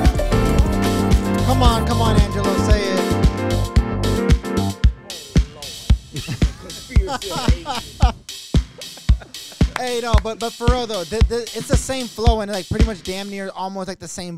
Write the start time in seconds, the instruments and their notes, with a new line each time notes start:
Already playing: electric grand piano F3 A3 C4 D4 A4, string section C5 F5 D6
0.04 kick, snare, closed hi-hat
0.18 clean electric guitar D5, closed hi-hat
0.31 picked electric bass A1, electric grand piano G3 A#3 C4 F4 A4, clean electric guitar F4, open hi-hat
0.45 picked electric bass D2, clean electric guitar D4, closed hi-hat
0.58 picked electric bass G2, string section A#3 A5 C6, kick, closed hi-hat
0.72 closed hi-hat
0.84 electric grand piano G3 A#3 C4 F4 A4, open hi-hat
0.99 picked electric bass G2, closed hi-hat
1.11 kick, snare, closed hi-hat
1.25 electric grand piano G3 A#3 C4 F4 C5, closed hi-hat
1.38 picked electric bass G1, open hi-hat
1.51 closed hi-hat
1.64 electric grand piano G3 A#3 C4 F4 A4, kick, closed hi-hat
1.78 picked electric bass D2
1.91 picked electric bass G1, open hi-hat
2.05 picked electric bass G1, electric grand piano G3 A#3 C4 F4 A4, closed hi-hat
2.17 kick, snare, closed hi-hat
2.31 closed hi-hat
2.44 electric grand piano G3 A#3 C4 F4 A4, open hi-hat
2.58 picked electric bass G2, closed hi-hat
2.70 kick, closed hi-hat
2.85 closed hi-hat
2.97 electric grand piano G3 A#3 C4 F4 A4, open hi-hat
3.10 picked electric bass G2, snare, closed hi-hat
3.23 kick, snare, closed hi-hat
3.37 electric grand piano G3 A#3 C4 F4 C5, closed hi-hat
3.50 picked electric bass G1, open hi-hat
3.65 closed hi-hat
3.76 picked electric bass A#2, electric grand piano G3 A#3 C4 F4 A4, kick, closed hi-hat
3.90 picked electric bass G1
4.03 electric grand piano G3 A#3 C4 F4 A4, open hi-hat
4.16 electric grand piano G3 A#3 C4 F4 A#4, closed hi-hat
4.29 kick, snare, closed hi-hat
4.43 electric grand piano G3 A#3 C4 F4 A4, closed hi-hat
4.57 picked electric bass G2, open hi-hat
4.70 closed hi-hat
4.84 kick
5.10 open hi-hat
5.36 kick, snare
5.62 open hi-hat
5.90 kick
6.16 open hi-hat
6.42 kick, snare
6.70 open hi-hat
6.96 kick
7.22 open hi-hat
7.35 snare
7.48 kick, snare
7.75 open hi-hat
8.02 kick
8.29 open hi-hat
8.54 kick, snare
8.81 open hi-hat
9.09 kick
9.34 open hi-hat
9.61 kick, snare
9.87 open hi-hat
10.14 kick
10.41 open hi-hat
10.68 kick, snare
10.94 open hi-hat
11.21 kick
11.47 open hi-hat
11.60 snare
11.73 kick, snare
12.00 open hi-hat
12.27 kick
12.53 open hi-hat
12.79 kick, snare
13.05 open hi-hat